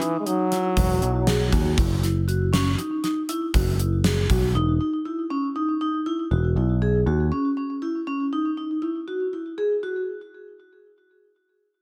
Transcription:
0.00 0.16 E3 medium
0.00 0.15 D#4 medium
0.00 closed hi-hat medium
0.20 0.28 G#3 medium
0.26 1.78 F#3 loud
0.26 0.40 D#4 medium
0.26 closed hi-hat medium
0.52 0.65 E4 medium
0.52 snare soft
0.52 closed hi-hat medium
0.77 1.00 E1 medium
0.77 0.91 F#4 medium
0.77 kick medium
0.77 closed hi-hat medium
1.02 1.49 B1 medium
1.02 1.16 E4 medium
1.02 closed hi-hat medium
1.27 1.41 G#4 medium
1.27 snare medium
1.27 closed hi-hat medium
1.52 1.76 D#2 medium
1.52 1.66 F#4 medium
1.52 kick medium
1.52 closed hi-hat medium
1.78 2.75 F#1 medium
1.78 1.91 E4 medium
1.78 kick loud
1.78 closed hi-hat medium
2.03 2.17 E4 medium
2.03 snare soft
2.03 closed hi-hat medium
2.28 2.42 F#4 medium
2.28 closed hi-hat medium
2.53 2.67 C#4 medium
2.53 snare medium
2.53 closed hi-hat medium
2.78 2.92 D#4 medium
2.78 closed hi-hat soft
3.04 3.17 D#4 medium
3.04 snare soft
3.04 closed hi-hat medium
3.29 3.43 E4 medium
3.29 closed hi-hat medium
3.54 4.26 F#1 medium
3.54 3.68 F#4 medium
3.54 kick medium
3.54 closed hi-hat medium
3.79 3.93 E4 medium
3.79 closed hi-hat medium
4.04 4.18 G#4 medium
4.04 snare medium
4.04 closed hi-hat medium
4.30 4.53 B1 medium
4.30 4.44 F#4 medium
4.30 kick medium
4.30 closed hi-hat medium
4.55 4.78 E1 loud
4.55 4.69 D#4 medium
4.81 4.94 D#4 medium
5.05 5.19 E4 medium
5.30 5.44 C#4 medium
5.56 5.69 D#4 medium
5.81 5.95 D#4 medium
6.06 6.20 E4 medium
6.31 6.55 E1 medium
6.31 6.45 F#4 medium
6.56 7.03 B1 medium
6.56 6.70 E4 medium
6.82 6.95 G#4 medium
7.06 7.30 D#2 medium
7.06 7.20 F#4 medium
7.32 7.45 C#4 medium
7.57 7.71 C#4 medium
7.82 7.96 E4 medium
8.07 8.21 C#4 medium
8.33 8.46 D#4 medium
8.57 8.71 D#4 medium
8.82 8.96 E4 medium
9.08 9.21 F#4 medium
9.33 9.47 E4 medium
9.58 9.72 G#4 medium
9.83 9.97 F#4 medium

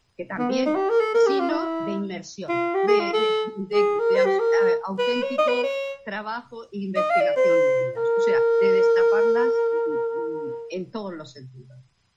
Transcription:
0.38 0.51 B3 medium
0.50 0.63 C4 medium
0.65 0.77 D#4 medium
0.75 0.91 G4 medium
0.89 1.02 A#4 medium
1.00 1.14 A4 medium
1.14 1.28 A#4 medium
1.26 1.41 G4 medium
1.39 1.51 F4 medium
1.50 1.98 E4 medium
2.49 2.76 F4 medium
2.75 2.87 G4 medium
2.88 3.01 G#4 medium
2.99 3.13 F4 medium
3.13 3.45 A4 loud
3.74 4.01 G#4 medium
3.99 4.16 A#4 medium
4.15 4.27 C5 medium
4.25 4.41 G4 medium
4.40 4.73 A#4 medium
4.99 5.24 B4 medium
5.23 5.37 C#5 medium
5.38 5.49 D#5 loud
5.48 5.62 B4 medium
5.63 5.95 C#5 medium
6.96 7.12 D#5 medium
7.10 7.22 F5 loud
7.21 7.36 D5 medium
7.36 7.88 C5 medium
7.97 10.74 A#4 medium

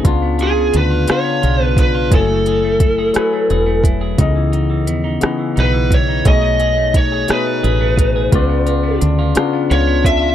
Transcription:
0.00 0.75 C#3 medium
0.00 0.12 A3 medium
0.00 0.11 D#4 medium
0.04 0.70 C#2 medium
0.04 1.06 C#3 medium
0.04 0.75 B3 medium
0.04 0.76 D4 medium
0.04 0.37 F4 medium
0.04 0.77 F4 loud
0.04 kick loud
0.04 closed hi-hat medium
0.22 0.56 B3 medium
0.39 0.89 F4 medium
0.39 closed hi-hat soft
0.43 0.73 G#4 medium
0.57 1.23 B3 medium
0.73 1.05 D2 medium
0.73 1.76 D4 medium
0.73 closed hi-hat medium
0.77 1.08 B4 medium
0.91 1.07 F4 medium
1.07 1.78 C#3 medium
1.07 2.18 C#3 medium
1.07 1.79 B3 medium
1.07 1.79 D4 medium
1.07 1.41 F4 medium
1.07 1.80 F4 medium
1.07 muted fingered electric bass stroke soft
1.07 cross-stick loud
1.07 closed hi-hat medium
1.11 1.63 C#5 medium
1.25 1.58 B3 medium
1.42 2.13 B1 medium
1.42 1.93 F4 medium
1.42 closed hi-hat soft
1.59 2.18 B3 medium
1.63 1.80 B4 medium
1.77 2.18 D4 medium
1.77 2.11 B4 medium
1.77 kick medium
1.77 closed hi-hat medium
1.95 2.12 F4 medium
2.10 3.11 F#1 medium
2.10 2.82 F#3 medium
2.10 3.14 F#3 medium
2.10 2.83 A3 medium
2.10 2.82 E4 medium
2.10 2.46 G#4 medium
2.10 2.83 G#5 medium
2.10 kick loud
2.10 closed hi-hat medium
2.14 3.81 A4 medium
2.30 2.63 A3 medium
2.46 2.98 G#4 medium
2.46 closed hi-hat soft
2.64 3.32 A3 medium
2.80 3.84 E4 medium
2.80 kick medium
2.80 closed hi-hat medium
2.98 3.16 G#4 medium
3.13 3.85 F#3 medium
3.13 4.26 F#3 medium
3.13 3.86 E4 medium
3.13 3.50 G#4 medium
3.13 3.87 B4 medium
3.13 3.86 G#5 medium
3.13 muted fingered electric bass stroke soft
3.13 cross-stick loud
3.13 closed hi-hat medium
3.33 3.65 A3 medium
3.50 4.15 E1 medium
3.50 4.01 G#4 medium
3.50 closed hi-hat soft
3.66 4.25 A3 medium
3.84 4.19 E4 medium
3.84 kick medium
3.84 closed hi-hat medium
4.01 6.26 G#4 medium
4.18 4.88 C#2 medium
4.18 4.89 C#3 medium
4.18 5.20 C#3 medium
4.18 4.90 E3 medium
4.18 4.89 B3 medium
4.18 4.52 D#4 medium
4.18 4.90 D#5 medium
4.18 kick loud
4.18 closed hi-hat medium
4.36 4.68 E3 medium
4.52 5.04 D#4 medium
4.52 closed hi-hat soft
4.70 5.37 E3 medium
4.87 5.19 D#2 medium
4.87 5.91 B3 medium
4.87 closed hi-hat medium
5.04 5.21 D#4 medium
5.20 5.92 C#3 medium
5.20 6.25 C#3 medium
5.20 5.93 E3 medium
5.20 5.92 B3 medium
5.20 5.56 D#4 medium
5.20 5.94 B4 medium
5.20 muted fingered electric bass stroke soft
5.20 cross-stick loud
5.20 closed hi-hat medium
5.38 5.72 E3 medium
5.56 6.22 B1 medium
5.56 6.08 D#4 medium
5.56 closed hi-hat soft
5.60 5.94 B4 medium
5.73 6.32 E3 medium
5.91 6.42 B3 medium
5.91 6.27 C#5 medium
5.91 kick medium
5.91 closed hi-hat medium
6.08 6.45 D#4 medium
6.24 7.25 B1 medium
6.24 6.95 B2 medium
6.24 7.28 B2 medium
6.24 6.96 A3 medium
6.24 6.96 D#4 medium
6.24 6.60 G#4 medium
6.24 6.97 G#4 medium
6.24 6.97 C#5 medium
6.24 6.96 D#5 loud
6.24 kick loud
6.24 closed hi-hat medium
6.42 6.77 A3 medium
6.60 7.12 G#4 medium
6.60 closed hi-hat soft
6.78 7.45 A3 medium
6.94 7.97 D#4 medium
6.94 7.31 C#5 medium
6.94 kick medium
6.94 closed hi-hat medium
7.12 7.29 G#4 medium
7.27 7.99 B2 medium
7.27 8.32 B2 medium
7.27 7.99 A3 medium
7.27 8.00 D#4 medium
7.27 7.63 G#4 medium
7.27 8.00 G#4 medium
7.27 8.01 B4 medium
7.27 8.99 B4 medium
7.27 muted fingered electric bass stroke soft
7.27 cross-stick loud
7.27 closed hi-hat medium
7.46 7.80 A3 medium
7.63 8.29 A1 loud
7.63 8.15 G#4 medium
7.63 closed hi-hat soft
7.81 8.39 A3 medium
7.98 8.40 D#4 medium
7.98 kick medium
7.98 closed hi-hat medium
8.16 8.33 G#4 medium
8.32 8.98 C#2 loud
8.32 9.03 C#3 medium
8.32 9.35 C#3 medium
8.32 9.03 B3 medium
8.32 8.65 F4 medium
8.32 9.04 F4 medium
8.32 9.04 D5 loud
8.32 kick loud
8.32 closed hi-hat medium
8.49 8.82 B3 medium
8.66 9.17 F4 medium
8.66 closed hi-hat soft
8.83 9.52 B3 medium
9.01 9.33 D2 medium
9.01 10.04 D4 medium
9.01 closed hi-hat medium
9.19 9.35 F4 medium
9.35 10.06 C#3 medium
9.35 10.35 C#3 medium
9.35 10.07 B3 medium
9.35 10.08 D4 medium
9.35 9.69 F4 medium
9.35 10.07 F4 medium
9.35 muted fingered electric bass stroke soft
9.35 cross-stick loud
9.35 closed hi-hat medium
9.53 9.86 B3 medium
9.70 10.35 C#2 medium
9.70 10.21 F4 medium
9.70 10.03 C#5 medium
9.70 closed hi-hat soft
9.87 10.35 B3 medium
10.04 10.35 D4 medium
10.04 10.35 E5 medium
10.04 kick medium
10.04 closed hi-hat medium
10.22 10.35 F4 medium

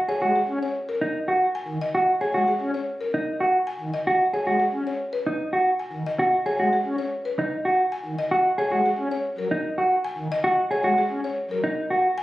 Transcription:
0.08 0.21 G#4 medium
0.08 0.26 C#5 medium
0.22 0.32 G#3 medium
0.22 0.39 F#4 medium
0.36 0.53 G#4 soft
0.48 0.58 C#4 medium
0.63 0.79 C#5 medium
0.89 1.06 A#4 medium
1.01 1.19 D#4 medium
1.28 1.45 F#4 medium
1.55 1.72 G#5 medium
1.68 1.78 D#3 medium
1.81 1.99 D#5 medium
1.95 2.12 F#4 medium
2.21 2.34 G#4 soft
2.21 2.38 C#5 medium
2.34 2.44 G#3 medium
2.34 2.52 F#4 medium
2.48 2.65 G#4 soft
2.61 2.71 C#4 medium
2.74 2.91 C#5 medium
3.01 3.18 A#4 soft
3.14 3.31 D#4 medium
3.40 3.58 F#4 soft
3.67 3.84 G#5 medium
3.81 3.90 D#3 medium
3.94 4.11 D#5 medium
4.07 4.24 F#4 medium
4.33 4.46 G#4 soft
4.33 4.51 C#5 soft
4.46 4.57 G#3 medium
4.46 4.64 F#4 medium
4.60 4.77 G#4 soft
4.73 4.83 C#4 soft
4.87 5.04 C#5 medium
5.13 5.30 B4 medium
5.27 5.44 D#4 medium
5.53 5.70 F#4 soft
5.79 5.97 G#5 medium
5.93 6.03 D#3 soft
6.06 6.23 D#5 medium
6.19 6.37 F#4 medium
6.46 6.59 G#4 medium
6.46 6.63 C#5 medium
6.60 6.69 G#3 medium
6.60 6.77 F#4 medium
6.73 6.90 G#4 soft
6.86 6.96 C#4 medium
6.98 7.16 C#5 medium
7.25 7.43 B4 medium
7.39 7.56 D#4 medium
7.65 7.83 F#4 medium
7.92 8.09 G#5 medium
8.05 8.15 D#3 medium
8.19 8.36 D#5 medium
8.31 8.49 F#4 medium
8.58 8.71 G#4 medium
8.58 8.76 C#5 medium
8.71 8.81 G#3 medium
8.71 8.89 F#4 medium
8.86 9.02 G#4 medium
8.98 9.08 C#4 medium
9.11 9.29 C#5 medium
9.38 9.48 F#3 soft
9.38 9.55 A#4 soft
9.51 9.68 D#4 medium
9.78 9.95 F#4 medium
10.05 10.22 G#5 medium
10.18 10.28 D#3 medium
10.32 10.48 D#5 medium
10.44 10.61 F#4 medium
10.71 10.84 G#4 medium
10.71 10.88 C#5 medium
10.84 10.94 G#3 medium
10.84 11.01 F#4 medium
10.98 11.15 G#4 medium
11.10 11.20 C#4 medium
11.24 11.41 C#5 medium
11.50 11.60 F#3 medium
11.50 11.68 A#4 medium
11.64 11.81 D#4 medium
11.90 12.08 F#4 medium
12.18 12.23 G#5 medium

